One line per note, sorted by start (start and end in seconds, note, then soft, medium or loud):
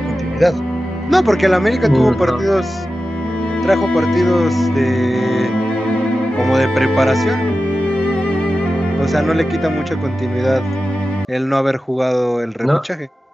0.00 0.52 D2 soft
0.00 0.51 E3 soft
0.00 0.50 C4 soft
0.00 0.19 D4 soft
0.17 0.55 C4 soft
0.54 3.94 E2 soft
0.54 2.83 G3 soft
0.54 1.34 B3 soft
0.54 2.83 B3 soft
1.32 1.72 D4 medium
1.70 2.50 E4 soft
2.49 2.88 F4 medium
2.86 3.26 G3 soft
2.86 5.08 B3 soft
2.86 5.11 E4 medium
3.25 3.63 A3 soft
3.61 5.12 B3 soft
3.99 5.10 G2 soft
5.12 6.33 A2 soft
5.12 5.55 G3 soft
5.12 6.39 C4 soft
5.12 6.33 E4 medium
5.54 5.97 A3 soft
5.95 6.35 B3 soft
6.35 7.52 G2 soft
6.35 6.72 C4 soft
6.35 7.51 E4 soft
6.35 7.50 A4 medium
6.73 7.14 C4 soft
7.13 7.52 B3 soft
7.48 9.93 F2 soft
7.48 9.93 A3 soft
7.48 7.90 D4 soft
7.48 8.67 G4 medium
7.89 8.29 C4 soft
8.27 8.65 D4 soft
8.65 9.95 C4 soft
8.65 8.75 F4 soft
8.74 8.83 G4 soft
8.81 8.92 F4 soft
8.90 9.00 G4 soft
8.98 9.08 F4 soft
9.07 9.17 G4 soft
9.15 9.25 F4 soft
9.24 9.34 G4 soft
9.33 9.43 F4 soft
9.41 9.51 G4 soft
9.50 9.96 F4 soft
9.94 11.25 G2 soft
9.94 11.25 G3 soft
9.94 11.25 B3 soft
9.94 11.25 D4 medium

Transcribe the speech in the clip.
continuidad. No, porque el América tuvo partidos, trajo partidos de como de preparación. O sea, no le quita mucha continuidad el no haber jugado el repechaje.